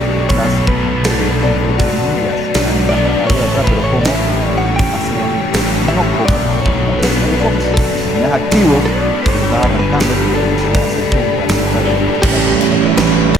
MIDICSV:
0, 0, Header, 1, 9, 480
1, 0, Start_track
1, 0, Tempo, 745342
1, 193, Time_signature, 4, 2, 24, 8
1, 8608, End_track
2, 0, Start_track
2, 0, Title_t, "Ambient pad"
2, 0, Program_c, 0, 92
2, 0, Note_on_c, 0, 69, 80
2, 0, Note_on_c, 0, 79, 72
2, 0, Note_on_c, 0, 85, 89
2, 179, Note_off_c, 0, 79, 0
2, 179, Note_off_c, 0, 85, 0
2, 180, Note_off_c, 0, 69, 0
2, 189, Note_on_c, 0, 71, 84
2, 195, Note_on_c, 0, 81, 75
2, 2097, Note_off_c, 0, 71, 0
2, 2100, Note_off_c, 0, 81, 0
2, 2127, Note_on_c, 0, 69, 77
2, 2128, Note_on_c, 0, 85, 85
2, 2129, Note_on_c, 0, 79, 72
2, 4026, Note_off_c, 0, 85, 0
2, 4027, Note_off_c, 0, 79, 0
2, 4042, Note_on_c, 0, 83, 88
2, 4045, Note_on_c, 0, 62, 72
2, 5942, Note_off_c, 0, 62, 0
2, 5970, Note_on_c, 0, 79, 72
2, 7850, Note_off_c, 0, 83, 0
2, 7854, Note_off_c, 0, 69, 0
2, 7861, Note_off_c, 0, 79, 0
2, 7876, Note_on_c, 0, 69, 75
2, 7878, Note_on_c, 0, 79, 71
2, 7880, Note_on_c, 0, 85, 92
2, 8608, Note_off_c, 0, 69, 0
2, 8608, Note_off_c, 0, 79, 0
2, 8608, Note_off_c, 0, 85, 0
2, 8608, End_track
3, 0, Start_track
3, 0, Title_t, "Clean electric guitar"
3, 0, Program_c, 1, 27
3, 0, Note_on_c, 1, 74, 76
3, 184, Note_off_c, 1, 74, 0
3, 187, Note_on_c, 1, 73, 97
3, 434, Note_off_c, 1, 73, 0
3, 436, Note_on_c, 1, 71, 84
3, 676, Note_on_c, 1, 69, 81
3, 683, Note_off_c, 1, 71, 0
3, 912, Note_off_c, 1, 69, 0
3, 920, Note_on_c, 1, 69, 73
3, 1142, Note_off_c, 1, 69, 0
3, 1148, Note_on_c, 1, 66, 82
3, 1861, Note_on_c, 1, 74, 82
3, 1896, Note_off_c, 1, 66, 0
3, 2101, Note_off_c, 1, 74, 0
3, 2103, Note_on_c, 1, 73, 94
3, 2341, Note_off_c, 1, 73, 0
3, 2344, Note_on_c, 1, 71, 92
3, 2468, Note_off_c, 1, 71, 0
3, 2471, Note_on_c, 1, 73, 96
3, 2580, Note_off_c, 1, 73, 0
3, 2582, Note_on_c, 1, 76, 88
3, 2878, Note_off_c, 1, 76, 0
3, 2878, Note_on_c, 1, 74, 88
3, 2945, Note_off_c, 1, 74, 0
3, 2947, Note_on_c, 1, 78, 87
3, 3063, Note_off_c, 1, 78, 0
3, 3066, Note_on_c, 1, 79, 112
3, 3786, Note_off_c, 1, 79, 0
3, 3789, Note_on_c, 1, 76, 92
3, 4021, Note_off_c, 1, 76, 0
3, 4024, Note_on_c, 1, 74, 107
3, 4257, Note_off_c, 1, 74, 0
3, 4260, Note_on_c, 1, 73, 81
3, 4501, Note_on_c, 1, 71, 89
3, 4518, Note_off_c, 1, 73, 0
3, 4738, Note_off_c, 1, 71, 0
3, 4745, Note_on_c, 1, 71, 79
3, 4980, Note_off_c, 1, 71, 0
3, 4982, Note_on_c, 1, 69, 94
3, 5703, Note_on_c, 1, 74, 83
3, 5733, Note_off_c, 1, 69, 0
3, 5939, Note_off_c, 1, 74, 0
3, 5942, Note_on_c, 1, 73, 84
3, 6238, Note_off_c, 1, 73, 0
3, 6238, Note_on_c, 1, 71, 84
3, 6304, Note_off_c, 1, 71, 0
3, 6306, Note_on_c, 1, 71, 79
3, 6425, Note_on_c, 1, 67, 80
3, 6436, Note_off_c, 1, 71, 0
3, 6661, Note_off_c, 1, 67, 0
3, 6664, Note_on_c, 1, 69, 73
3, 7603, Note_off_c, 1, 69, 0
3, 7870, Note_on_c, 1, 67, 93
3, 8355, Note_on_c, 1, 71, 99
3, 8366, Note_off_c, 1, 67, 0
3, 8601, Note_off_c, 1, 71, 0
3, 8608, End_track
4, 0, Start_track
4, 0, Title_t, "Twelve-string acoustic guitar"
4, 0, Program_c, 2, 25
4, 0, Note_on_c, 2, 57, 70
4, 0, Note_on_c, 2, 67, 72
4, 183, Note_off_c, 2, 57, 0
4, 185, Note_on_c, 2, 57, 60
4, 190, Note_off_c, 2, 67, 0
4, 670, Note_on_c, 2, 66, 71
4, 918, Note_on_c, 2, 62, 69
4, 1162, Note_off_c, 2, 57, 0
4, 1164, Note_on_c, 2, 57, 76
4, 1389, Note_off_c, 2, 62, 0
4, 1397, Note_on_c, 2, 62, 54
4, 1635, Note_off_c, 2, 66, 0
4, 1643, Note_on_c, 2, 66, 86
4, 1880, Note_off_c, 2, 62, 0
4, 1887, Note_on_c, 2, 62, 66
4, 2120, Note_on_c, 2, 52, 64
4, 2122, Note_off_c, 2, 66, 0
4, 2123, Note_off_c, 2, 62, 0
4, 2599, Note_on_c, 2, 67, 74
4, 2619, Note_off_c, 2, 57, 0
4, 2841, Note_on_c, 2, 61, 66
4, 3080, Note_on_c, 2, 57, 67
4, 3313, Note_off_c, 2, 61, 0
4, 3321, Note_off_c, 2, 52, 0
4, 3321, Note_on_c, 2, 61, 58
4, 3553, Note_off_c, 2, 67, 0
4, 3561, Note_on_c, 2, 67, 82
4, 3789, Note_off_c, 2, 61, 0
4, 3797, Note_on_c, 2, 61, 66
4, 4039, Note_off_c, 2, 61, 0
4, 4040, Note_off_c, 2, 57, 0
4, 4041, Note_off_c, 2, 67, 0
4, 4042, Note_on_c, 2, 57, 69
4, 4523, Note_on_c, 2, 66, 68
4, 4760, Note_on_c, 2, 62, 65
4, 4994, Note_off_c, 2, 57, 0
4, 4996, Note_on_c, 2, 57, 65
4, 5233, Note_off_c, 2, 62, 0
4, 5241, Note_on_c, 2, 62, 61
4, 5469, Note_off_c, 2, 66, 0
4, 5477, Note_on_c, 2, 66, 79
4, 5710, Note_off_c, 2, 62, 0
4, 5717, Note_on_c, 2, 62, 69
4, 5951, Note_on_c, 2, 55, 74
4, 5958, Note_off_c, 2, 62, 0
4, 5958, Note_off_c, 2, 66, 0
4, 5970, Note_off_c, 2, 57, 0
4, 6435, Note_on_c, 2, 69, 68
4, 6672, Note_on_c, 2, 62, 68
4, 6912, Note_on_c, 2, 59, 70
4, 7146, Note_off_c, 2, 62, 0
4, 7153, Note_off_c, 2, 55, 0
4, 7154, Note_on_c, 2, 62, 57
4, 7387, Note_off_c, 2, 69, 0
4, 7395, Note_on_c, 2, 69, 78
4, 7626, Note_off_c, 2, 62, 0
4, 7634, Note_on_c, 2, 62, 68
4, 7873, Note_off_c, 2, 59, 0
4, 7874, Note_off_c, 2, 62, 0
4, 7874, Note_on_c, 2, 52, 77
4, 7875, Note_off_c, 2, 69, 0
4, 8118, Note_on_c, 2, 57, 68
4, 8351, Note_on_c, 2, 61, 64
4, 8581, Note_off_c, 2, 52, 0
4, 8608, Note_off_c, 2, 57, 0
4, 8608, Note_off_c, 2, 61, 0
4, 8608, End_track
5, 0, Start_track
5, 0, Title_t, "Overdriven electric guitar"
5, 0, Program_c, 3, 29
5, 0, Note_on_c, 3, 52, 57
5, 0, Note_on_c, 3, 55, 67
5, 0, Note_on_c, 3, 61, 68
5, 185, Note_on_c, 3, 47, 72
5, 189, Note_off_c, 3, 55, 0
5, 191, Note_off_c, 3, 61, 0
5, 193, Note_off_c, 3, 52, 0
5, 429, Note_on_c, 3, 66, 74
5, 671, Note_on_c, 3, 62, 72
5, 914, Note_on_c, 3, 57, 55
5, 1140, Note_off_c, 3, 62, 0
5, 1147, Note_on_c, 3, 62, 77
5, 1386, Note_on_c, 3, 54, 59
5, 1393, Note_off_c, 3, 47, 0
5, 1629, Note_off_c, 3, 57, 0
5, 1632, Note_on_c, 3, 57, 73
5, 1635, Note_off_c, 3, 66, 0
5, 1867, Note_off_c, 3, 62, 0
5, 1875, Note_on_c, 3, 62, 71
5, 2113, Note_off_c, 3, 54, 0
5, 2117, Note_off_c, 3, 62, 0
5, 2117, Note_on_c, 3, 45, 67
5, 2361, Note_on_c, 3, 67, 71
5, 2380, Note_off_c, 3, 57, 0
5, 2594, Note_on_c, 3, 61, 66
5, 2840, Note_on_c, 3, 55, 64
5, 3069, Note_off_c, 3, 61, 0
5, 3077, Note_on_c, 3, 61, 75
5, 3320, Note_off_c, 3, 45, 0
5, 3329, Note_on_c, 3, 52, 62
5, 3555, Note_off_c, 3, 55, 0
5, 3562, Note_off_c, 3, 67, 0
5, 3563, Note_on_c, 3, 55, 72
5, 3795, Note_off_c, 3, 61, 0
5, 3802, Note_on_c, 3, 61, 71
5, 4042, Note_off_c, 3, 55, 0
5, 4042, Note_off_c, 3, 61, 0
5, 4045, Note_off_c, 3, 52, 0
5, 4049, Note_on_c, 3, 47, 77
5, 4285, Note_on_c, 3, 71, 68
5, 4524, Note_on_c, 3, 66, 71
5, 4773, Note_on_c, 3, 62, 68
5, 5003, Note_off_c, 3, 66, 0
5, 5011, Note_on_c, 3, 66, 75
5, 5245, Note_off_c, 3, 47, 0
5, 5247, Note_on_c, 3, 57, 66
5, 5478, Note_off_c, 3, 62, 0
5, 5482, Note_off_c, 3, 71, 0
5, 5486, Note_on_c, 3, 62, 70
5, 5724, Note_off_c, 3, 66, 0
5, 5731, Note_on_c, 3, 66, 73
5, 5962, Note_off_c, 3, 62, 0
5, 5964, Note_on_c, 3, 55, 73
5, 5965, Note_off_c, 3, 66, 0
5, 5983, Note_off_c, 3, 57, 0
5, 6203, Note_on_c, 3, 71, 72
5, 6442, Note_on_c, 3, 67, 63
5, 6678, Note_on_c, 3, 62, 57
5, 6903, Note_off_c, 3, 67, 0
5, 6911, Note_on_c, 3, 67, 76
5, 7152, Note_on_c, 3, 57, 67
5, 7159, Note_off_c, 3, 55, 0
5, 7381, Note_off_c, 3, 62, 0
5, 7389, Note_on_c, 3, 62, 71
5, 7398, Note_off_c, 3, 71, 0
5, 7623, Note_off_c, 3, 67, 0
5, 7631, Note_on_c, 3, 67, 73
5, 7871, Note_off_c, 3, 62, 0
5, 7872, Note_off_c, 3, 57, 0
5, 7872, Note_on_c, 3, 45, 81
5, 7873, Note_off_c, 3, 67, 0
5, 7876, Note_on_c, 3, 52, 70
5, 7881, Note_on_c, 3, 55, 85
5, 7886, Note_on_c, 3, 61, 89
5, 7886, Note_on_c, 3, 64, 82
5, 8608, Note_off_c, 3, 45, 0
5, 8608, Note_off_c, 3, 52, 0
5, 8608, Note_off_c, 3, 55, 0
5, 8608, Note_off_c, 3, 61, 0
5, 8608, Note_off_c, 3, 64, 0
5, 8608, End_track
6, 0, Start_track
6, 0, Title_t, "Distorted electric guitar"
6, 0, Program_c, 4, 30
6, 0, Note_on_c, 4, 52, 66
6, 0, Note_on_c, 4, 55, 69
6, 0, Note_on_c, 4, 61, 69
6, 0, Note_on_c, 4, 67, 77
6, 192, Note_off_c, 4, 67, 0
6, 194, Note_off_c, 4, 55, 0
6, 194, Note_off_c, 4, 61, 0
6, 195, Note_off_c, 4, 52, 0
6, 198, Note_on_c, 4, 47, 68
6, 440, Note_on_c, 4, 54, 59
6, 684, Note_on_c, 4, 62, 69
6, 925, Note_on_c, 4, 57, 62
6, 1151, Note_off_c, 4, 54, 0
6, 1158, Note_on_c, 4, 54, 64
6, 1398, Note_off_c, 4, 57, 0
6, 1399, Note_off_c, 4, 47, 0
6, 1401, Note_on_c, 4, 57, 73
6, 1644, Note_on_c, 4, 66, 74
6, 1872, Note_off_c, 4, 62, 0
6, 1880, Note_on_c, 4, 62, 72
6, 2120, Note_off_c, 4, 54, 0
6, 2120, Note_off_c, 4, 62, 0
6, 2121, Note_on_c, 4, 45, 69
6, 2122, Note_off_c, 4, 66, 0
6, 2367, Note_on_c, 4, 52, 54
6, 2607, Note_on_c, 4, 61, 67
6, 2842, Note_off_c, 4, 57, 0
6, 2845, Note_on_c, 4, 55, 66
6, 3080, Note_off_c, 4, 52, 0
6, 3087, Note_on_c, 4, 52, 66
6, 3320, Note_off_c, 4, 55, 0
6, 3322, Note_off_c, 4, 45, 0
6, 3327, Note_on_c, 4, 55, 65
6, 3566, Note_on_c, 4, 67, 73
6, 3801, Note_off_c, 4, 61, 0
6, 3809, Note_on_c, 4, 61, 72
6, 4043, Note_off_c, 4, 67, 0
6, 4044, Note_off_c, 4, 52, 0
6, 4044, Note_off_c, 4, 55, 0
6, 4045, Note_off_c, 4, 61, 0
6, 4050, Note_on_c, 4, 47, 76
6, 4290, Note_on_c, 4, 54, 65
6, 4533, Note_on_c, 4, 62, 74
6, 4773, Note_on_c, 4, 57, 65
6, 5003, Note_off_c, 4, 54, 0
6, 5010, Note_on_c, 4, 54, 70
6, 5245, Note_off_c, 4, 47, 0
6, 5247, Note_off_c, 4, 57, 0
6, 5249, Note_on_c, 4, 57, 73
6, 5485, Note_on_c, 4, 66, 84
6, 5718, Note_off_c, 4, 62, 0
6, 5726, Note_on_c, 4, 62, 68
6, 5961, Note_off_c, 4, 54, 0
6, 5962, Note_off_c, 4, 62, 0
6, 5962, Note_off_c, 4, 66, 0
6, 5964, Note_on_c, 4, 55, 63
6, 5983, Note_off_c, 4, 57, 0
6, 6206, Note_on_c, 4, 57, 61
6, 6441, Note_on_c, 4, 67, 72
6, 6678, Note_on_c, 4, 62, 68
6, 6911, Note_off_c, 4, 57, 0
6, 6918, Note_on_c, 4, 57, 58
6, 7152, Note_off_c, 4, 62, 0
6, 7159, Note_off_c, 4, 55, 0
6, 7160, Note_on_c, 4, 62, 70
6, 7397, Note_on_c, 4, 71, 81
6, 7635, Note_off_c, 4, 67, 0
6, 7642, Note_on_c, 4, 67, 69
6, 7873, Note_on_c, 4, 45, 79
6, 7875, Note_off_c, 4, 57, 0
6, 7875, Note_off_c, 4, 71, 0
6, 7876, Note_off_c, 4, 62, 0
6, 7878, Note_off_c, 4, 67, 0
6, 7881, Note_on_c, 4, 52, 94
6, 7886, Note_on_c, 4, 57, 99
6, 8106, Note_off_c, 4, 57, 0
6, 8114, Note_on_c, 4, 57, 66
6, 8119, Note_off_c, 4, 52, 0
6, 8126, Note_on_c, 4, 52, 58
6, 8344, Note_off_c, 4, 45, 0
6, 8352, Note_on_c, 4, 45, 83
6, 8353, Note_off_c, 4, 52, 0
6, 8358, Note_off_c, 4, 57, 0
6, 8361, Note_on_c, 4, 52, 89
6, 8366, Note_on_c, 4, 57, 90
6, 8591, Note_off_c, 4, 57, 0
6, 8605, Note_off_c, 4, 52, 0
6, 8608, Note_off_c, 4, 45, 0
6, 8608, End_track
7, 0, Start_track
7, 0, Title_t, "Overdriven electric guitar"
7, 0, Program_c, 5, 29
7, 188, Note_on_c, 5, 47, 90
7, 197, Note_on_c, 5, 54, 89
7, 205, Note_on_c, 5, 59, 93
7, 1861, Note_off_c, 5, 47, 0
7, 1866, Note_off_c, 5, 54, 0
7, 1870, Note_off_c, 5, 59, 0
7, 1877, Note_on_c, 5, 59, 90
7, 1883, Note_on_c, 5, 54, 69
7, 1891, Note_on_c, 5, 47, 60
7, 2104, Note_off_c, 5, 59, 0
7, 2107, Note_off_c, 5, 54, 0
7, 2111, Note_off_c, 5, 47, 0
7, 2116, Note_on_c, 5, 45, 95
7, 2123, Note_on_c, 5, 52, 95
7, 2131, Note_on_c, 5, 57, 93
7, 3785, Note_off_c, 5, 45, 0
7, 3788, Note_off_c, 5, 52, 0
7, 3789, Note_off_c, 5, 57, 0
7, 3792, Note_on_c, 5, 57, 71
7, 3804, Note_on_c, 5, 52, 74
7, 3810, Note_on_c, 5, 45, 61
7, 4028, Note_off_c, 5, 45, 0
7, 4028, Note_off_c, 5, 52, 0
7, 4031, Note_on_c, 5, 47, 85
7, 4039, Note_on_c, 5, 54, 104
7, 4045, Note_off_c, 5, 57, 0
7, 4047, Note_on_c, 5, 59, 91
7, 5700, Note_off_c, 5, 47, 0
7, 5705, Note_off_c, 5, 54, 0
7, 5707, Note_off_c, 5, 59, 0
7, 5715, Note_on_c, 5, 59, 74
7, 5725, Note_on_c, 5, 54, 65
7, 5730, Note_on_c, 5, 47, 65
7, 5942, Note_off_c, 5, 59, 0
7, 5948, Note_off_c, 5, 54, 0
7, 5950, Note_off_c, 5, 47, 0
7, 5951, Note_on_c, 5, 43, 93
7, 5959, Note_on_c, 5, 50, 98
7, 5964, Note_on_c, 5, 55, 104
7, 7617, Note_off_c, 5, 43, 0
7, 7621, Note_off_c, 5, 50, 0
7, 7624, Note_off_c, 5, 55, 0
7, 7632, Note_on_c, 5, 55, 77
7, 7640, Note_on_c, 5, 50, 69
7, 7645, Note_on_c, 5, 43, 65
7, 7859, Note_off_c, 5, 55, 0
7, 7863, Note_off_c, 5, 50, 0
7, 7865, Note_off_c, 5, 43, 0
7, 7870, Note_on_c, 5, 45, 100
7, 7873, Note_on_c, 5, 52, 101
7, 7874, Note_on_c, 5, 57, 114
7, 8102, Note_off_c, 5, 45, 0
7, 8102, Note_off_c, 5, 52, 0
7, 8105, Note_off_c, 5, 57, 0
7, 8109, Note_on_c, 5, 45, 87
7, 8109, Note_on_c, 5, 52, 85
7, 8113, Note_on_c, 5, 57, 85
7, 8339, Note_off_c, 5, 45, 0
7, 8343, Note_off_c, 5, 52, 0
7, 8345, Note_off_c, 5, 57, 0
7, 8347, Note_on_c, 5, 45, 88
7, 8351, Note_on_c, 5, 52, 99
7, 8353, Note_on_c, 5, 57, 105
7, 8578, Note_off_c, 5, 45, 0
7, 8578, Note_off_c, 5, 52, 0
7, 8585, Note_off_c, 5, 57, 0
7, 8586, Note_on_c, 5, 45, 85
7, 8586, Note_on_c, 5, 52, 93
7, 8608, Note_off_c, 5, 45, 0
7, 8608, Note_off_c, 5, 52, 0
7, 8608, End_track
8, 0, Start_track
8, 0, Title_t, "Picked electric bass"
8, 0, Program_c, 6, 34
8, 0, Note_on_c, 6, 35, 76
8, 173, Note_off_c, 6, 35, 0
8, 196, Note_on_c, 6, 35, 86
8, 383, Note_off_c, 6, 35, 0
8, 433, Note_on_c, 6, 35, 99
8, 1186, Note_off_c, 6, 35, 0
8, 1642, Note_on_c, 6, 35, 84
8, 2016, Note_off_c, 6, 35, 0
8, 2124, Note_on_c, 6, 33, 90
8, 2310, Note_off_c, 6, 33, 0
8, 2363, Note_on_c, 6, 33, 103
8, 3113, Note_off_c, 6, 33, 0
8, 3565, Note_on_c, 6, 33, 90
8, 3939, Note_off_c, 6, 33, 0
8, 4048, Note_on_c, 6, 35, 87
8, 4233, Note_off_c, 6, 35, 0
8, 4287, Note_on_c, 6, 35, 105
8, 5034, Note_off_c, 6, 35, 0
8, 5484, Note_on_c, 6, 35, 79
8, 5857, Note_off_c, 6, 35, 0
8, 5964, Note_on_c, 6, 31, 84
8, 6149, Note_off_c, 6, 31, 0
8, 6205, Note_on_c, 6, 31, 99
8, 6951, Note_off_c, 6, 31, 0
8, 7399, Note_on_c, 6, 31, 85
8, 7772, Note_off_c, 6, 31, 0
8, 7879, Note_on_c, 6, 33, 102
8, 8065, Note_off_c, 6, 33, 0
8, 8357, Note_on_c, 6, 33, 113
8, 8608, Note_off_c, 6, 33, 0
8, 8608, End_track
9, 0, Start_track
9, 0, Title_t, "Drums"
9, 189, Note_on_c, 9, 46, 49
9, 193, Note_on_c, 9, 36, 97
9, 254, Note_off_c, 9, 46, 0
9, 258, Note_off_c, 9, 36, 0
9, 434, Note_on_c, 9, 36, 81
9, 498, Note_off_c, 9, 36, 0
9, 671, Note_on_c, 9, 46, 52
9, 676, Note_on_c, 9, 38, 115
9, 736, Note_off_c, 9, 46, 0
9, 740, Note_off_c, 9, 38, 0
9, 1156, Note_on_c, 9, 46, 54
9, 1158, Note_on_c, 9, 36, 102
9, 1220, Note_off_c, 9, 46, 0
9, 1222, Note_off_c, 9, 36, 0
9, 1638, Note_on_c, 9, 46, 67
9, 1643, Note_on_c, 9, 38, 121
9, 1702, Note_off_c, 9, 46, 0
9, 1707, Note_off_c, 9, 38, 0
9, 2123, Note_on_c, 9, 46, 56
9, 2124, Note_on_c, 9, 36, 108
9, 2187, Note_off_c, 9, 46, 0
9, 2188, Note_off_c, 9, 36, 0
9, 2365, Note_on_c, 9, 36, 78
9, 2429, Note_off_c, 9, 36, 0
9, 2607, Note_on_c, 9, 46, 58
9, 2612, Note_on_c, 9, 38, 117
9, 2672, Note_off_c, 9, 46, 0
9, 2676, Note_off_c, 9, 38, 0
9, 3085, Note_on_c, 9, 46, 54
9, 3087, Note_on_c, 9, 36, 102
9, 3150, Note_off_c, 9, 46, 0
9, 3151, Note_off_c, 9, 36, 0
9, 3567, Note_on_c, 9, 46, 63
9, 3572, Note_on_c, 9, 38, 118
9, 3632, Note_off_c, 9, 46, 0
9, 3636, Note_off_c, 9, 38, 0
9, 4046, Note_on_c, 9, 46, 44
9, 4047, Note_on_c, 9, 36, 99
9, 4110, Note_off_c, 9, 46, 0
9, 4111, Note_off_c, 9, 36, 0
9, 4287, Note_on_c, 9, 36, 74
9, 4351, Note_off_c, 9, 36, 0
9, 4524, Note_on_c, 9, 46, 56
9, 4529, Note_on_c, 9, 38, 103
9, 4589, Note_off_c, 9, 46, 0
9, 4593, Note_off_c, 9, 38, 0
9, 4891, Note_on_c, 9, 38, 33
9, 4955, Note_off_c, 9, 38, 0
9, 5005, Note_on_c, 9, 36, 117
9, 5005, Note_on_c, 9, 46, 56
9, 5069, Note_off_c, 9, 36, 0
9, 5069, Note_off_c, 9, 46, 0
9, 5129, Note_on_c, 9, 38, 30
9, 5193, Note_off_c, 9, 38, 0
9, 5483, Note_on_c, 9, 46, 63
9, 5488, Note_on_c, 9, 38, 124
9, 5547, Note_off_c, 9, 46, 0
9, 5552, Note_off_c, 9, 38, 0
9, 5963, Note_on_c, 9, 36, 102
9, 5963, Note_on_c, 9, 46, 53
9, 6027, Note_off_c, 9, 36, 0
9, 6028, Note_off_c, 9, 46, 0
9, 6202, Note_on_c, 9, 36, 69
9, 6267, Note_off_c, 9, 36, 0
9, 6441, Note_on_c, 9, 46, 59
9, 6445, Note_on_c, 9, 38, 113
9, 6505, Note_off_c, 9, 46, 0
9, 6510, Note_off_c, 9, 38, 0
9, 6807, Note_on_c, 9, 38, 32
9, 6871, Note_off_c, 9, 38, 0
9, 6920, Note_on_c, 9, 46, 55
9, 6921, Note_on_c, 9, 36, 101
9, 6985, Note_off_c, 9, 36, 0
9, 6985, Note_off_c, 9, 46, 0
9, 7161, Note_on_c, 9, 36, 80
9, 7225, Note_off_c, 9, 36, 0
9, 7399, Note_on_c, 9, 46, 63
9, 7403, Note_on_c, 9, 38, 125
9, 7463, Note_off_c, 9, 46, 0
9, 7468, Note_off_c, 9, 38, 0
9, 7878, Note_on_c, 9, 36, 113
9, 7878, Note_on_c, 9, 49, 105
9, 7878, Note_on_c, 9, 57, 68
9, 7942, Note_off_c, 9, 36, 0
9, 7942, Note_off_c, 9, 49, 0
9, 7942, Note_off_c, 9, 57, 0
9, 8119, Note_on_c, 9, 57, 60
9, 8183, Note_off_c, 9, 57, 0
9, 8355, Note_on_c, 9, 57, 90
9, 8360, Note_on_c, 9, 38, 113
9, 8420, Note_off_c, 9, 57, 0
9, 8424, Note_off_c, 9, 38, 0
9, 8608, End_track
0, 0, End_of_file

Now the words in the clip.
estás eh, entre comillas anulando algo de la pero como pasivamente, no como el corban. Ok, no lo comes, pero no es activo que lo estás arrancando como lo que querías hacer tú, Rabhizda, de echar la teruma para atrás.